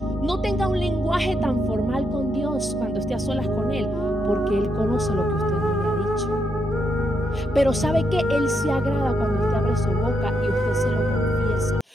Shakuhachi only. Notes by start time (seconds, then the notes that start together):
3.40 G#4
3.93 F4
4.04 F#4
4.50 G#4
6.71 A#4
7.82 A#4
8.94 G#4
10.05 B4
11.15 A#4